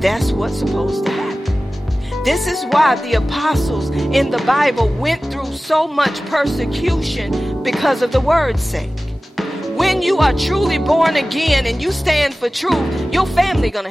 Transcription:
0.00 0.14 F#1 medium
0.00 0.12 C3 medium
0.00 0.12 F#3 medium
0.00 0.13 A3 medium
0.00 0.14 B3 medium
0.00 0.18 E4 medium
0.07 shaker soft
0.19 0.91 G1 loud
0.19 0.57 D3 medium
0.19 0.58 G3 medium
0.19 0.59 A3 medium
0.19 kick loud
0.19 shaker medium
0.23 0.60 B3 medium
0.23 0.60 E4 medium
0.47 shaker soft
0.61 2.12 D3 medium
0.61 2.12 G3 medium
0.61 2.13 A3 medium
0.61 2.13 B3 medium
0.67 0.72 F#4 medium
0.67 closed hi-hat medium
0.67 shaker soft
0.73 2.18 G4 medium
0.88 shaker soft
1.06 finger snap loud
1.06 snare loud
1.06 shaker medium
1.30 shaker soft
1.46 2.50 G1 medium
1.46 kick medium
1.46 closed hi-hat medium
1.46 shaker medium
1.72 shaker medium
1.88 kick medium
1.88 shaker medium
2.12 2.29 B4 medium
2.12 shaker soft
2.30 2.52 A4 medium
2.30 closed hi-hat medium
2.30 shaker soft
2.54 2.70 F#4 medium
2.72 2.94 E4 medium
2.72 finger snap loud
2.72 snare loud
2.72 shaker medium
2.96 3.52 D4 medium
2.96 shaker medium
3.13 3.33 A1 loud
3.13 kick medium
3.13 closed hi-hat medium
3.13 shaker soft
3.39 shaker soft
3.52 4.24 D2 loud
3.52 3.91 D3 medium
3.52 3.91 F#3 medium
3.52 3.92 A3 medium
3.52 3.93 C#4 medium
3.52 kick loud
3.52 shaker medium
3.58 3.93 E4 medium
3.80 shaker soft
3.95 5.45 D3 medium
3.95 5.46 F#3 medium
3.95 5.46 A3 medium
3.95 5.47 C#4 medium
3.99 5.48 E4 medium
3.99 closed hi-hat medium
3.99 shaker soft
4.20 shaker soft
4.37 finger snap loud
4.37 snare loud
4.37 shaker medium
4.62 shaker soft
4.78 5.15 B1 medium
4.78 kick medium
4.78 closed hi-hat medium
4.78 shaker medium
5.05 shaker medium
5.22 5.56 C#2 medium
5.22 shaker medium
5.44 shaker soft
5.64 closed hi-hat medium
5.64 shaker soft
6.05 finger snap medium
6.05 snare loud
6.05 shaker medium
6.30 shaker soft
6.44 6.81 A1 loud
6.44 7.20 D3 medium
6.44 7.20 G3 medium
6.44 7.21 A3 medium
6.44 closed hi-hat medium
6.44 shaker soft
6.48 7.22 B3 medium
6.48 7.22 E4 medium
6.74 shaker soft
6.88 7.57 A1 loud
6.88 kick loud
6.88 shaker medium
7.14 shaker soft
7.28 8.78 D3 medium
7.28 8.79 G3 medium
7.28 8.80 A3 medium
7.32 8.80 B3 medium
7.32 8.81 F#4 medium
7.32 closed hi-hat medium
7.32 shaker soft
7.72 finger snap medium
7.72 snare loud
7.72 shaker medium
7.97 shaker soft
8.12 9.16 A1 medium
8.12 kick medium
8.12 closed hi-hat medium
8.12 shaker medium
8.55 kick medium
8.55 shaker medium
8.78 shaker soft
8.97 closed hi-hat medium
8.97 shaker soft
9.23 shaker medium
9.38 9.61 C#4 soft
9.38 9.61 A4 medium
9.38 finger snap medium
9.38 snare loud
9.38 shaker medium
9.62 9.79 E4 medium
9.62 9.79 C#5 medium
9.62 shaker medium
9.79 9.99 B1 medium
9.79 10.03 D4 soft
9.79 10.03 B4 medium
9.79 closed hi-hat medium
9.79 shaker soft
10.04 10.21 C#4 medium
10.04 10.43 A4 medium
10.04 shaker soft
10.19 10.90 D2 medium
10.19 10.57 D3 medium
10.19 10.58 F#3 medium
10.19 10.59 A3 medium
10.19 10.59 C#4 medium
10.19 kick loud
10.19 shaker medium
10.24 10.60 E4 medium
10.24 shaker medium
10.47 shaker soft
10.61 12.11 D3 medium
10.61 12.12 F#3 medium
10.61 12.13 A3 medium
10.61 shaker medium
10.65 12.13 C#4 medium
10.65 12.14 F#4 medium
10.65 closed hi-hat medium
10.65 shaker soft
10.88 shaker soft
11.05 finger snap loud
11.05 snare loud
11.05 shaker medium
11.30 shaker soft
11.45 11.82 B1 medium
11.45 kick medium
11.45 closed hi-hat medium
11.45 shaker soft
11.45 shaker medium
11.72 shaker medium
11.86 12.23 C#2 medium
11.86 shaker medium
11.90 shaker medium
12.12 shaker soft
12.31 closed hi-hat medium
12.31 shaker medium
12.31 shaker soft
12.69 13.06 D2 loud
12.69 13.45 C3 medium
12.69 12.78 E3 medium
12.69 13.46 A3 medium
12.69 13.47 B3 medium
12.69 finger snap medium
12.69 snare loud
12.69 shaker medium
12.75 13.49 F#3 medium
12.75 13.48 E4 medium
12.97 shaker medium
13.13 13.47 F#1 medium
13.13 closed hi-hat medium
13.13 shaker medium
13.13 shaker soft
13.37 shaker medium
13.41 shaker soft
13.53 13.72 G1 loud
13.53 13.72 D3 medium
13.53 13.72 G3 medium
13.53 13.72 A3 medium
13.53 13.72 B3 medium
13.53 kick loud
13.53 shaker medium
13.57 13.72 E4 medium
13.57 shaker medium

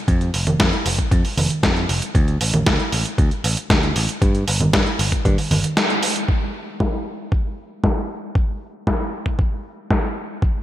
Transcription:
0.08 0.29 F2 loud
0.08 kick loud
0.08 closed hi-hat medium
0.21 closed hi-hat soft
0.34 0.55 F1 medium
0.34 open hi-hat loud
0.47 closed hi-hat medium
0.47 high conga medium
0.60 0.70 F2 medium
0.60 kick loud
0.60 snare loud
0.60 closed hi-hat medium
0.73 closed hi-hat soft
0.86 0.96 F1 medium
0.86 open hi-hat loud
0.98 kick medium
0.98 closed hi-hat medium
1.11 1.22 F2 loud
1.11 kick loud
1.11 closed hi-hat medium
1.25 open hi-hat medium
1.37 1.48 F1 medium
1.37 open hi-hat loud
1.37 high conga medium
1.50 closed hi-hat medium
1.63 1.84 F2 medium
1.63 kick loud
1.63 snare loud
1.63 closed hi-hat soft
1.76 closed hi-hat soft
1.89 2.00 F1 medium
1.89 open hi-hat loud
2.02 closed hi-hat medium
2.15 2.36 D2 loud
2.15 kick loud
2.15 closed hi-hat medium
2.28 closed hi-hat soft
2.41 2.62 A1 medium
2.41 open hi-hat loud
2.54 closed hi-hat medium
2.54 high conga medium
2.67 2.77 D2 medium
2.67 kick loud
2.67 snare loud
2.67 closed hi-hat medium
2.79 closed hi-hat soft
2.92 3.03 A1 medium
2.92 open hi-hat loud
3.05 closed hi-hat medium
3.18 3.29 D2 loud
3.18 kick loud
3.18 closed hi-hat medium
3.31 closed hi-hat soft
3.44 3.55 A1 medium
3.44 open hi-hat loud
3.57 closed hi-hat medium
3.70 3.91 D2 medium
3.70 kick loud
3.70 snare loud
3.70 closed hi-hat soft
3.83 closed hi-hat soft
3.96 4.07 A1 medium
3.96 open hi-hat loud
4.09 closed hi-hat medium
4.22 4.43 G2 loud
4.22 kick loud
4.22 closed hi-hat medium
4.35 closed hi-hat soft
4.48 4.69 G1 medium
4.48 open hi-hat loud
4.61 closed hi-hat medium
4.61 high conga medium
4.73 4.84 G2 medium
4.73 kick loud
4.73 snare loud
4.73 closed hi-hat medium
4.86 closed hi-hat soft
4.99 5.10 G1 medium
4.99 open hi-hat loud
5.12 kick medium
5.12 closed hi-hat medium
5.25 5.36 G2 medium
5.25 kick loud
5.25 closed hi-hat medium
5.25 high conga medium
5.38 open hi-hat medium
5.51 5.62 G1 medium
5.51 open hi-hat loud
5.51 high conga medium
5.64 closed hi-hat medium
5.77 snare loud
5.77 closed hi-hat medium
5.90 closed hi-hat soft
6.03 open hi-hat loud
6.16 closed hi-hat medium
6.29 kick loud
6.80 kick loud
6.80 snare loud
7.32 kick loud
7.84 kick loud
7.84 snare loud
8.35 kick loud
8.87 kick loud
8.87 snare loud
9.26 kick medium
9.39 kick loud
9.91 kick loud
9.91 snare loud
10.42 kick loud

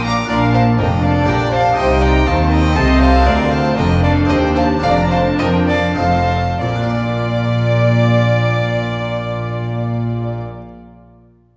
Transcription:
0.00 0.24 A#1 medium
0.00 0.21 A#2 medium
0.00 0.24 A#2 medium
0.00 0.23 D4 medium
0.00 0.24 F4 medium
0.00 0.25 A#4 medium
0.05 0.14 D4 medium
0.05 0.14 F5 medium
0.05 0.29 A#5 medium
0.05 0.29 D6 loud
0.25 1.22 D4 medium
0.25 1.24 F4 medium
0.25 1.24 A#4 medium
0.29 0.75 A#1 medium
0.29 0.75 A#2 medium
0.29 0.76 D4 medium
0.29 0.53 A#4 medium
0.29 0.38 D5 medium
0.29 0.54 F5 loud
0.54 0.62 C5 medium
0.54 0.62 F5 medium
0.54 0.79 A5 loud
0.78 1.28 F1 medium
0.78 1.28 F2 medium
0.78 1.24 F2 medium
0.78 1.75 D4 medium
0.78 0.87 A#4 medium
0.78 1.05 D#5 medium
0.78 1.03 G5 loud
1.03 1.27 A4 medium
1.03 1.30 D5 loud
1.03 1.11 F5 loud
1.24 1.73 D4 medium
1.24 1.73 G4 medium
1.24 1.75 D5 medium
1.28 1.77 A#1 medium
1.28 1.77 A#2 medium
1.28 1.73 A#2 medium
1.28 1.53 D5 loud
1.28 1.52 G5 medium
1.28 1.36 A#5 loud
1.52 1.76 C5 medium
1.52 1.77 F5 loud
1.52 1.61 A5 loud
1.73 2.71 D#4 medium
1.73 2.71 G4 medium
1.73 2.72 C5 medium
1.77 2.25 C2 medium
1.77 2.25 C3 medium
1.77 2.22 C3 medium
1.77 2.26 D#4 medium
1.77 2.01 C5 loud
1.77 2.04 D#5 medium
1.77 2.01 G5 loud
2.01 2.10 D5 medium
2.01 2.28 G5 loud
2.01 2.26 A#5 loud
2.26 2.75 D#2 medium
2.26 2.75 D#3 medium
2.26 2.72 D#3 medium
2.26 3.77 C4 loud
2.26 2.51 C5 medium
2.26 2.51 F5 medium
2.26 2.51 A5 loud
2.51 2.76 A#4 medium
2.51 2.77 D#5 loud
2.51 2.76 G5 loud
2.72 3.26 C3 medium
2.72 3.23 D#4 medium
2.72 3.23 A4 medium
2.72 3.24 C5 medium
2.72 3.00 D#5 loud
2.72 3.00 A5 medium
2.72 3.00 C6 loud
2.77 3.26 C2 medium
2.77 3.22 C3 medium
3.00 3.26 C5 loud
3.00 3.28 F5 loud
3.00 3.26 A5 loud
3.22 4.24 D4 medium
3.22 4.25 F4 medium
3.22 4.26 A#4 medium
3.22 3.51 F5 loud
3.26 3.77 D2 loud
3.26 3.74 D2 medium
3.26 3.78 D2 medium
3.26 3.51 A#4 medium
3.26 3.53 D5 medium
3.51 3.77 C5 loud
3.51 3.77 F5 medium
3.51 3.77 A5 loud
3.77 4.29 F1 medium
3.77 4.26 F2 medium
3.77 4.29 F2 medium
3.77 4.82 D4 medium
3.77 4.03 A#4 medium
3.77 4.03 D#5 medium
3.77 4.03 G5 loud
4.03 4.29 A4 medium
4.03 4.11 D5 loud
4.03 4.29 F5 loud
4.25 4.80 C4 medium
4.25 4.80 D#4 medium
4.25 4.81 G4 medium
4.29 4.82 D#2 medium
4.29 4.80 D#2 medium
4.29 4.83 D#2 medium
4.29 4.55 C5 loud
4.29 4.37 D#5 medium
4.29 4.56 G5 loud
4.56 4.64 C5 medium
4.56 4.64 F5 medium
4.56 4.83 A5 loud
4.79 5.93 D4 medium
4.79 5.94 F4 medium
4.79 4.91 F5 medium
4.79 5.10 A#5 loud
4.83 5.38 F1 medium
4.83 5.38 F2 medium
4.83 5.36 F2 medium
4.83 5.96 D4 medium
4.83 5.11 D5 loud
5.11 5.39 C5 medium
5.11 5.19 F5 medium
5.11 5.39 A5 loud
5.39 5.98 F2 medium
5.39 5.98 F3 medium
5.39 5.95 F3 medium
5.39 5.68 A#4 loud
5.39 5.47 D#5 loud
5.39 5.68 G5 loud
5.68 5.76 A4 medium
5.68 5.97 D5 loud
5.68 5.98 F5 loud
5.94 6.58 C4 medium
5.94 6.36 C4 medium
5.94 6.58 D#4 medium
5.94 6.59 F4 medium
5.94 6.60 C5 medium
5.94 6.60 F5 medium
5.99 6.60 F1 medium
5.99 6.58 F2 medium
5.99 6.60 F2 medium
5.99 6.62 A5 loud
6.61 10.41 A#1 medium
6.61 10.41 A#2 medium
6.61 10.40 F4 medium
6.61 10.40 D5 medium
6.61 10.41 D5 medium
6.61 10.40 D6 medium
6.69 10.48 A#3 medium
6.76 10.55 D4 medium
6.83 10.62 F4 medium
6.89 10.68 D5 medium

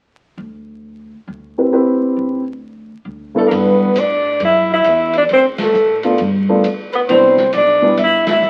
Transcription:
0.37 1.11 D2 medium
1.27 2.01 D2 medium
1.58 1.71 C4 soft
1.58 1.71 E4 soft
1.58 1.71 G4 soft
1.58 1.72 B4 soft
1.73 2.41 C4 medium
1.73 2.41 E4 medium
1.73 2.41 G4 soft
1.73 2.41 B4 medium
2.16 2.90 D2 medium
3.05 3.47 D2 medium
3.35 3.92 G2 medium
3.35 3.49 A3 medium
3.35 3.93 B3 soft
3.35 3.93 D4 medium
3.35 3.93 E4 medium
3.35 3.93 A4 medium
3.35 3.49 A4 medium
3.48 3.94 G2 medium
3.48 3.55 A#3 medium
3.48 3.57 A#4 soft
3.48 ride medium
3.54 4.01 B3 medium
3.54 4.01 B4 medium
3.95 4.39 A2 medium
3.95 hi-hat pedal medium
3.95 ride medium
3.99 4.42 D4 medium
3.99 4.43 D5 medium
4.40 4.84 F#2 medium
4.40 ride soft
4.45 4.70 E4 medium
4.45 4.70 E5 medium
4.73 5.13 E4 medium
4.73 5.13 E5 medium
4.84 5.28 E2 medium
4.84 hi-hat pedal soft
4.84 ride medium
5.13 5.24 D5 medium
5.13 ride soft
5.18 5.24 D4 medium
5.29 5.73 D2 medium
5.29 5.45 C5 medium
5.29 ride soft
5.33 5.46 C4 medium
5.58 6.01 A4 medium
5.58 snare medium
5.58 ride medium
5.63 6.02 A3 medium
5.73 6.17 A2 medium
5.73 hi-hat pedal medium
6.03 6.18 A3 medium
6.03 6.18 B3 medium
6.03 6.18 D4 medium
6.03 6.18 F4 medium
6.03 ride soft
6.18 6.63 G2 medium
6.18 ride soft
6.49 6.63 A3 medium
6.49 6.62 B3 medium
6.49 6.63 D4 medium
6.49 6.63 F4 medium
6.64 7.07 D2 medium
6.64 hi-hat pedal soft
6.64 ride soft
6.93 7.02 B3 medium
6.93 7.00 B4 medium
6.93 ride soft
7.08 7.52 C2 medium
7.08 7.35 G3 medium
7.08 7.35 B3 soft
7.08 7.51 C4 medium
7.08 7.35 D4 soft
7.08 7.35 E4 medium
7.08 7.49 C5 medium
7.08 ride soft
7.37 snare soft
7.53 7.97 B1 medium
7.53 7.95 D5 medium
7.53 hi-hat pedal soft
7.53 ride medium
7.57 7.97 D4 medium
7.82 7.96 G3 medium
7.82 7.96 B3 medium
7.82 7.96 D4 soft
7.82 7.97 E4 medium
7.97 8.41 G1 medium
7.97 8.25 E5 medium
7.97 ride medium
8.04 8.28 E4 loud
8.27 8.50 E5 medium
8.27 snare medium
8.27 ride medium
8.33 8.50 E4 medium
8.42 8.50 A1 medium
8.42 hi-hat pedal soft

